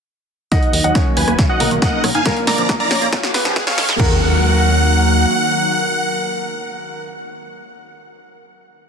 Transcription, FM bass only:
0.73 0.81 D#2 medium
0.84 0.92 D#2 medium
1.17 1.24 D#2 medium
1.28 1.35 D#1 medium
1.60 1.68 B1 loud
1.71 1.79 B1 medium
2.04 2.11 B1 medium
2.47 2.55 A#1 medium
2.58 2.66 A#1 medium
2.91 2.98 A#1 medium
3.02 3.09 A#2 medium
3.34 3.42 C#2 medium
3.45 3.53 C#2 medium
3.78 3.85 C#2 loud
3.89 3.96 G#1 medium
4.00 5.26 D#2 loud

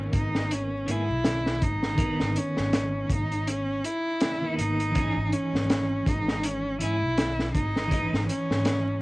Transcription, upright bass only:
0.00 0.11 G#1 medium
0.13 0.90 G#1 medium
0.88 1.07 G#2 medium
1.09 1.59 B1 medium
1.62 2.16 G#1 medium
2.20 2.34 G#1 medium
2.57 3.07 G#1 medium
3.10 3.81 G#1 medium
4.58 5.12 G#1 medium
5.16 5.30 G#1 medium
5.53 6.03 G#1 medium
6.06 6.82 G#1 medium
6.80 6.99 G#2 medium
7.02 7.51 B1 medium
7.55 8.09 G#1 medium
8.13 8.27 G#1 medium
8.50 9.00 G#1 medium

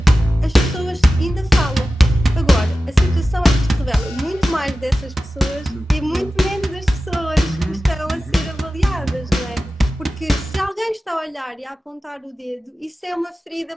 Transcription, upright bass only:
0.08 0.46 A1 loud
0.55 0.94 E2 loud
1.04 1.23 E2 medium
1.28 1.47 A1 medium
1.53 1.91 A1 medium
2.01 2.39 A1 loud
2.49 2.88 E2 medium
2.98 3.17 E2 loud
3.22 3.41 A1 medium
3.46 3.85 A1 medium

